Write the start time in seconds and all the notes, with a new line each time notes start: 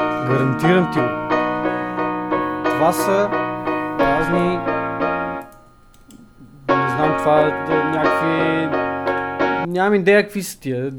Already playing: A#1 D#3 D#4 F#4 A#4 C#5 D#5
0.28 D#2 D#4 F#4 A#4 D#5
0.63 D#4 F#4 A#4 F#5
0.96 A#1 D#4 F#4 A#4 D#5
1.30 B1 B2 D#4 F#4 B4 D#5
1.64 D#4 F#4 B4 C#5
1.80 B1
1.97 D#4 F#4 B4 D#5
2.31 F#1 D#4 F#4 B4 C#5
2.64 D#4 F#4 B4 D#5
2.98 B1 D#4 F#4 B4 D#5
3.31 D#4 F#4 B4 D#5
3.65 G#1 D#4 F#4 B4 D#5
3.99 A#1 A#2 C#4 F4 A#4 C#5
4.32 C#4 F4 A#4 C#5
4.50 A#1
4.66 C#4 F4 A#4 D#5
5.00 F2 C#4 F4 A#4 D#5
6.69 F#1 C#4 F#4 A#4 C#5
7.02 C#4 F#4 A#4 D#5
7.36 C#4 F#4 A#4 C#5
7.70 C#4 F#4 A#4 C#5
8.04 C#4 F#4 A#4 D#5
8.38 F#1 C#4 F#4 A#4 D#5
8.72 C#4 F#4 A#4 D#5
9.06 C#4 F#4 A#4 C#5
9.39 F#1 C#4 F#4 A#4 C#5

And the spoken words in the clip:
Гарантирам ти го. Това са разни... Не знам, това да, някакви... Нямам идея какви са тия.